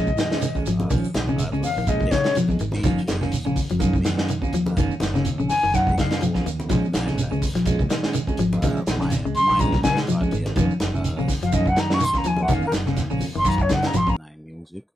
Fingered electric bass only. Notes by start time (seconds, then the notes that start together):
Already playing: A#2
0.67 G#1
0.90 A#1
1.15 A#1
1.39 G#1
1.52 C#2
1.76 A#1
1.87 A#2
2.60 G#1
2.84 F#1
3.08 F#1
3.33 D#2
3.46 A#1
3.70 F#1
3.80 F#2
4.53 D#2
4.77 F#1
5.00 F#1
5.25 D#2
5.38 A#1
5.63 F#1
5.74 F#2
6.46 D#2
6.70 A#1
6.95 A#1
7.18 G#1
7.31 C#2
7.55 A#1
7.66 A#2
8.39 G#1
8.62 A#1
8.87 A#1
9.12 G#1
9.25 C#2
9.49 A#1
9.59 A#2
10.33 G#1
10.56 F#1
10.81 F#1
11.04 D#2
11.18 A#1
11.42 F#1
11.53 F#2
12.25 D#2
12.48 F#1
12.73 F#1
12.98 D#2
13.11 A#1
13.35 F#1
13.45 F#2
13.94 G#1